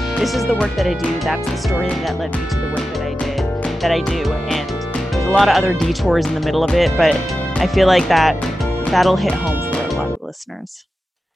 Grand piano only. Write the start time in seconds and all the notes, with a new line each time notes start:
Already playing: A#2 A#3 C4 D4 F4 A5
0.34 A#3 C4 D4 F4 A4
0.77 B2 G#3 B3 D4 F4 G#4
1.20 G#3 B3 D4 F4 G#4
1.64 C3 F3 A3 C4 F#4 E5
1.69 G4
2.07 A3 C4 G4 A4 E5
2.51 D3 A3 C4 D4 F#4 A4
2.94 A3 C4 D4 F#4 C5
3.38 G2 A#3 D4 F4 G4 A4
3.81 A3 D4 F4 G4 C5
3.86 A#3
4.25 A3 D4 F4 G4 A4
4.30 A#3
4.68 A3 D4 F4 G4 A4
4.74 A#3
5.12 C3 C4 D4 E4 G4 A#4
5.55 C4 D4 E4 G4 A#4
5.98 C4 D4 E4 G4 A#4
6.43 C4 D4 E4 G4 A4
6.86 D3 F3 C4 D4 A4 E5
7.29 F3 C4 D4 G4 E5
7.73 C4 D4 F4 F#4 E5
7.79 G4
8.16 F3 C4 D4 G#4 E5
8.22 A4
8.60 A#2 A#3 D4 F4 A#4 A5
9.04 A#3 D4 F4 A4 C5
9.46 A#3 D4 F4 A#4 A5
9.89 A#3 D4 F4 A4 C5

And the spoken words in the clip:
this is the work that I do. That's the story that led me to the work that I did, that I do. And there's a lot of other detours in the middle of it, but I feel like that that'll hit home for a lot of listeners.